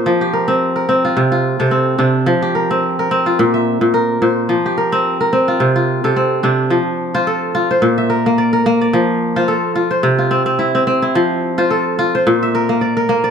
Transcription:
X:1
M:4/4
L:1/16
Q:"Swing 16ths" 1/4=108
K:F
V:1 name="Kora"
c G B3 B2 F2 F2 A C2 D2- | D G B3 B2 F2 e3 B2 c2- | c G B3 B2 F2 F2 A C2 D2- | D z2 c A3 c2 e B2 d B2 d- |
d z2 c A3 c2 F C2 E C2 E- | E z2 c A3 c2 e B2 d B2 d |]
V:2 name="Kora" clef=bass
F,2 z C2 z C2 C,2 z C,2 z C,2 | F,2 z C2 z C2 B,,2 z B,,2 z B,,2 | F,2 z C2 z C2 C,2 z C,2 z C,2 | F,2 z F2 z F2 B,,2 z B,2 z B,2 |
F,2 z F2 z F2 C,2 z C2 z C2 | F,2 z F2 z F2 B,,2 z B,2 z B,2 |]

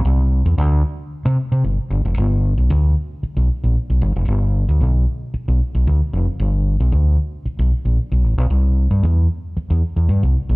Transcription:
X:1
M:4/4
L:1/16
Q:1/4=114
K:Gmix
V:1 name="Fingered electric bass" clef=bass
C,,3 E,, D,,2 z3 C, z C, G,,, z G,,, F,,, | G,,,3 B,,, D,,2 z3 B,,, z _B,,, z =B,,, G,,, F,,, | G,,,3 D,, B,,,2 z3 B,,, z B,,, D,, z F,,, z | G,,,3 B,,, D,,2 z3 B,,, z _B,,, z =B,,, A,,, B,,, |
C,,3 G,, E,,2 z3 E,, z E,, G,, C,, z _B,,, |]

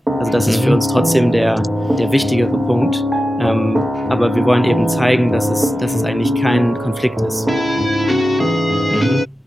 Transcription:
X:1
M:6/8
L:1/8
Q:3/8=65
K:C#m
V:1 name="Lead electric guitar"
z6 | z6 | z6 | z6 |
E2 F G2 B |]
V:2 name="Grand piano"
z6 | z4 g c | z6 | z6 |
z6 |]
V:3 name="Grand piano" clef=bass
C,, G,, C, E,2 G,, | C,, G,, C, C2 G,, | C,, G,, C, E,2 G,, | C,, A,, C, C2 A,, |
C,, G,, C, E, G,, C, |]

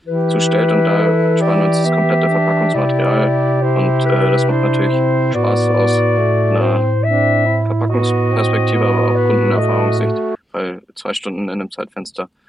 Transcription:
X:1
M:3/4
L:1/8
Q:1/4=70
K:Em
V:1 name="Clarinet"
B3 d e2 | d2 c B c2 | d3 c e z | ^d3 B d z |]
V:2 name="Alto saxophone"
G2 A G3 | G4 E2 | F F2 z D E | F2 F2 F2 |]
V:3 name="Tenor saxophone"
E4 B, D | E2 E2 D C | B,2 A, C C z | B, C B,2 A, A, |]
V:4 name="Bass clarinet" clef=bass
E,6 | C,6 | A,,6- | A,,4- A,, z |]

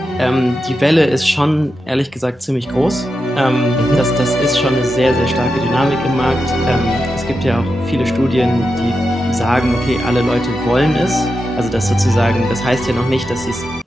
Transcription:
X:1
M:6/8
L:1/16
Q:3/8=54
K:Bm
V:1 name="Violin section"
F6 z6 | z6 d6 | a4 g2 f4 e2 | z6 f6 |
c'4 b2 g4 f2 | g2 a2 b2 c'2 b2 d'2 |]
V:2 name="Violin section"
f6 z6 | d12 | c6 B6 | ^A2 B2 c2 A2 c2 A2 |
F12 | B6 A6 |]
V:3 name="Viola section"
F6 z6 | z2 [DF]6 [DF]4 | [CG]2 [CG]6 [CG]4 | z2 [^A,E]6 [A,E]4 |
[B,D]2 [B,D]6 [B,D]4 | z2 [B,F]4 [B,G]2 [B,G]4 |]
V:4 name="Cello section" clef=bass
F,6 z6 | B,,6 B,,6 | E,,6 E,,6 | F,,6 F,,6 |
B,,6 B,,6 | G,,6 E,,6 |]
V:5 name="Double bass section" clef=bass
F,,8- F,,3 z | B,,,6 B,,,6 | E,,,6 E,,,6 | F,,,6 F,,,6 |
B,,,6 B,,,6 | G,,,6 E,,,6 |]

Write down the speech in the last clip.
ähm, die Welle ist schon ehrlich gesagt ziemlich groß. Ähm, mhm. das, das ist schon eine sehr, sehr starke Dynamik im Markt. Ähm, es gibt ja auch viele Studien, die sagen, okay, alle Leute wollen es. Also das sozusagen, das heißt ja noch nicht, dass sie es